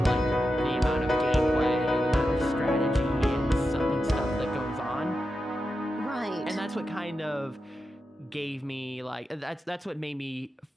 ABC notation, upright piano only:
X:1
M:4/4
L:1/8
Q:1/4=100
K:G#m
V:1 name="Upright piano"
[DFB] [DFB] [DFB] [DFA] [DFB] [DFA] [DFB] [DFB] | [CEB] [CEB] [CEc] [CEB] [CEG] [CEB] [CEB] [DGB]- | [DGB]8- | [DGB]8 |]
V:2 name="Upright piano" clef=bass
B,,3 z4 z | C,3 z4 G,,,- | G,,,8- | G,,,8 |]